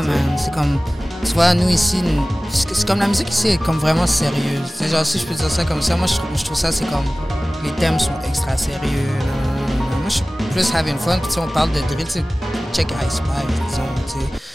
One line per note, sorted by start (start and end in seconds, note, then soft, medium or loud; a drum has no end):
0.00 0.13 D#2 soft
0.00 0.14 D#3 medium
0.00 1.54 D#3 medium
0.00 1.54 C#4 medium
0.00 1.54 F4 medium
0.00 1.55 F#4 medium
0.00 snare medium
0.15 0.32 D#2 loud
0.15 snare loud
0.15 ride medium
0.27 0.50 G#3 medium
0.27 0.35 F#5 medium
0.27 snare medium
0.39 0.47 D#1 medium
0.39 0.47 F#5 medium
0.39 kick medium
0.39 ride medium
0.51 0.58 D#3 medium
0.63 0.71 C#2 medium
0.63 ride medium
0.75 0.86 A#3 medium
0.75 kick medium
0.87 0.95 D#1 medium
0.87 kick medium
0.87 ride medium
0.99 1.07 D#1 medium
0.99 snare soft
1.10 1.22 F#3 loud
1.10 ride medium
1.22 1.30 A#1 medium
1.22 snare loud
1.34 1.64 G#2 medium
1.34 ride medium
1.47 1.53 D#3 medium
1.47 ride soft
1.58 3.47 G#3 medium
1.58 2.05 G#3 medium
1.58 3.47 D#4 medium
1.58 3.47 F#4 medium
1.58 3.47 B4 medium
1.58 kick loud
1.58 ride medium
1.70 1.78 G#1 loud
1.70 snare soft
1.82 kick medium
1.82 ride medium
1.95 snare soft
2.06 2.22 G#1 loud
2.06 snare loud
2.06 ride medium
2.18 2.41 C#4 medium
2.18 2.34 A#5 medium
2.18 snare soft
2.30 2.38 G#2 medium
2.30 kick medium
2.30 ride medium
2.42 2.48 G#3 medium
2.42 snare soft
2.54 2.62 F#2 medium
2.54 kick loud
2.54 ride medium
2.66 2.77 D#4 medium
2.66 ride soft
2.77 2.85 G#2 medium
2.77 ride medium
2.89 2.97 G#2 medium
2.89 snare soft
3.01 3.13 B3 loud
3.01 snare loud
3.01 open hi-hat medium
3.13 3.21 D#2 medium
3.13 snare soft
3.25 3.55 A#2 medium
3.25 ride medium
3.37 3.43 G#3 medium
3.49 3.95 A#2 medium
3.49 5.37 A#3 medium
3.49 5.37 D4 medium
3.49 5.37 G#4 medium
3.49 kick loud
3.49 ride medium
3.61 3.69 A#1 loud
3.61 3.68 D6 medium
3.61 snare soft
3.72 3.80 D6 medium
3.72 ride medium
3.85 3.94 A#1 soft
3.85 snare medium
3.96 4.13 A#1 loud
3.96 snare loud
3.96 ride medium
4.08 4.31 D3 medium
4.08 snare medium
4.20 4.28 A#2 medium
4.20 snare medium
4.20 ride medium
4.26 snare medium
4.26 ride medium
4.32 4.39 A#2 medium
4.32 snare medium
4.32 ride medium
4.38 snare medium
4.38 ride medium
4.44 snare loud
4.56 4.67 F3 medium
4.56 ride medium
4.68 ride soft
4.80 snare loud
4.92 5.03 D3 loud
4.92 ride medium
5.04 ride soft
5.15 5.24 A#2 medium
5.15 ride medium
5.27 5.34 A#2 medium
5.27 ride soft
5.39 5.49 D#2 soft
5.39 9.16 D#3 medium
5.39 5.86 D#3 medium
5.39 9.16 C#4 medium
5.39 9.16 F4 medium
5.39 11.06 F#4 medium
5.39 5.56 F#4 medium
5.39 5.56 C#5 medium
5.39 5.56 F5 medium
5.39 kick loud
5.39 crash medium
5.39 ride medium
5.51 5.59 D#2 loud
5.51 snare soft
5.63 kick loud
5.63 ride medium
5.75 snare medium
5.87 6.03 D#2 loud
5.87 snare loud
5.87 ride medium
5.99 6.22 G#3 medium
5.99 6.15 A#5 medium
5.99 snare soft
6.11 6.19 D#1 medium
6.11 6.28 F#4 medium
6.11 6.28 C#5 medium
6.11 6.28 F5 loud
6.11 kick medium
6.11 ride medium
6.23 6.29 D#3 medium
6.23 snare soft
6.35 6.43 C#2 medium
6.35 kick loud
6.35 ride medium
6.47 6.58 A#3 medium
6.47 ride soft
6.58 6.67 D#1 medium
6.58 ride medium
6.71 6.78 D#1 medium
6.71 snare soft
6.82 6.94 F#3 loud
6.82 snare loud
6.82 open hi-hat medium
6.94 7.02 A#1 medium
6.94 7.02 A#5 medium
6.94 snare soft
7.06 7.36 D#1 medium
7.06 7.14 A#5 medium
7.06 ride medium
7.18 7.24 D#3 medium
7.30 7.76 D#3 medium
7.30 7.41 F#4 medium
7.30 7.41 C#5 medium
7.30 7.41 F5 medium
7.30 kick loud
7.30 ride medium
7.42 7.50 D#2 loud
7.42 snare soft
7.54 ride medium
7.66 7.75 D#2 soft
7.66 snare medium
7.77 7.94 D#2 loud
7.77 snare loud
7.77 ride medium
7.89 8.12 G#3 medium
7.89 7.97 F#5 medium
7.89 snare medium
8.01 8.09 D#1 medium
8.01 8.12 F#4 medium
8.01 8.12 C#5 medium
8.01 8.12 F5 medium
8.01 8.09 F#5 medium
8.01 kick medium
8.01 ride medium
8.13 8.20 D#3 medium
8.25 8.33 C#2 medium
8.25 ride medium
8.37 8.48 A#3 medium
8.37 kick loud
8.49 8.57 D#1 medium
8.49 kick loud
8.49 ride medium
8.61 8.69 D#1 medium
8.61 snare soft
8.73 8.84 F#3 loud
8.73 ride medium
8.85 8.93 A#1 medium
8.85 snare loud
8.96 9.26 G#2 medium
8.96 ride medium
9.08 9.15 D#3 medium
9.08 ride soft
9.20 9.67 G#3 medium
9.20 11.09 G#3 medium
9.20 11.09 D#4 medium
9.20 9.37 A#4 medium
9.20 9.37 B4 medium
9.20 11.09 B4 medium
9.20 9.37 F#5 medium
9.20 kick loud
9.20 ride medium
9.32 9.40 G#1 loud
9.32 snare soft
9.44 kick loud
9.44 ride medium
9.56 snare medium
9.68 9.84 G#1 loud
9.68 snare loud
9.68 ride medium
9.80 10.03 C#4 medium
9.80 9.96 A#5 medium
9.80 snare soft
9.92 10.00 G#2 medium
9.92 10.09 A#4 medium
9.92 10.09 B4 medium
9.92 10.09 F#5 loud
9.92 kick loud
9.92 ride medium
10.04 10.10 G#3 medium
10.04 snare soft
10.16 10.24 F#2 medium
10.16 kick loud
10.16 ride medium
10.28 10.39 D#4 medium
10.28 ride soft
10.39 10.47 G#2 medium
10.39 snare loud
10.39 ride medium
10.51 10.59 G#2 medium
10.51 snare soft
10.63 10.75 B3 loud
10.63 snare loud
10.63 open hi-hat medium
10.75 10.83 D#2 medium
10.75 snare soft
10.87 11.17 A#2 medium
10.87 ride medium
10.99 11.05 G#3 medium
11.11 11.57 A#2 medium
11.11 12.99 A#3 medium
11.11 12.99 D4 medium
11.11 12.99 G#4 medium
11.11 11.22 G#4 medium
11.11 11.22 B4 medium
11.11 11.22 D5 medium
11.11 11.22 F#5 medium
11.11 kick loud
11.11 ride medium
11.23 11.31 A#1 loud
11.23 11.30 D6 medium
11.23 snare soft
11.34 11.42 D6 medium
11.34 ride medium
11.47 11.56 A#1 soft
11.47 snare medium
11.58 11.75 A#1 loud
11.58 snare loud
11.58 ride medium
11.70 11.93 D3 medium
11.70 snare medium
11.82 11.90 A#2 medium
11.82 11.93 G#4 medium
11.82 11.93 B4 medium
11.82 11.93 D5 medium
11.82 11.93 F#5 medium
11.82 kick medium
11.82 ride medium
11.94 12.01 A#2 medium
12.06 ride medium
12.18 12.29 F3 medium
12.18 kick loud
12.30 kick loud
12.30 ride medium
12.42 12.52 G#2 medium
12.42 12.52 G#4 medium
12.42 12.52 B4 medium
12.42 12.52 D5 medium
12.42 12.52 F#5 medium
12.42 snare soft
12.54 12.64 F3 medium
12.54 snare loud
12.54 ride medium
12.66 12.77 A#2 medium
12.66 snare soft
12.77 12.86 F2 loud
12.77 12.88 G#2 medium
12.77 kick medium
12.77 ride medium
12.90 12.97 A#2 medium
12.90 13.00 D3 loud
12.90 snare soft
13.01 13.11 D#2 soft
13.01 13.48 D#3 medium
13.01 14.38 D#3 medium
13.01 14.38 C#4 medium
13.01 14.38 F4 medium
13.01 13.18 F#4 medium
13.01 14.38 F#4 medium
13.01 13.18 C#5 medium
13.01 13.18 F5 medium
13.01 kick loud
13.01 ride medium
13.13 13.21 D#2 loud
13.13 snare soft
13.25 kick loud
13.25 ride medium
13.37 snare medium
13.49 13.65 D#2 loud
13.49 snare loud
13.49 ride medium
13.61 13.83 G#3 medium
13.61 13.77 A#5 medium
13.61 snare soft
13.73 13.81 D#1 medium
13.73 13.90 F#4 medium
13.73 13.90 C#5 medium
13.73 13.90 F5 loud
13.73 kick medium
13.73 ride medium
13.85 13.91 D#3 medium
13.85 snare soft
13.96 14.05 C#2 medium
13.96 kick loud
13.96 ride medium
14.09 14.20 A#3 medium
14.09 ride soft
14.20 14.28 D#1 medium
14.20 ride medium
14.32 14.38 D#1 medium
14.32 snare soft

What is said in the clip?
ouais, man. C'est comme. Tu vois, nous ici, c'est c'est comme la musique ici est comme vraiment sérieuse. Sais, genre, si je peux dire ça comme ça, moi, je trouve, moi, je trouve ça, c'est comme. Les thèmes sont extra sérieux. Non, non, non, non, non. Moi, je suis plus having fun. Puis, tu sais, on parle de drill, tu sais, check Ice Spice, disons, tu